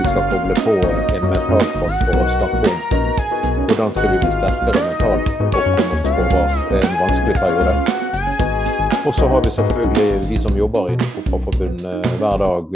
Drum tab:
HH |x-x-x-x-x-x-x-o-|x-x-x-x-x-x-x-x-|x-x-x-x-x-x-x-x-|x-x-x-x-x-x-x-x-|
CP |----x-------x---|----x-------x---|----x-------x---|----x-------x---|
SD |----o-------o---|----o-------o---|----o-------o---|----o-------o---|
BD |o-----o-o-o----o|o-----o-o-------|o-o---o-o-o-----|o-----o-o-------|

HH |x-x-x-x-x-x-x-o-|x-x-x-x-x-x-x-x-|
CP |----x-------x---|----x-------x---|
SD |----o-------o---|----o-------o---|
BD |o-----o-o-o----o|o-----o-o-------|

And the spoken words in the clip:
vi skal koble på en mentalkod for å snakke om hvordan skal vi bli sterkere mentalt og komme oss over en vanskelig periode. Og så har vi selvfølgelig vi som jobber inn i Fotballforbundet hver dag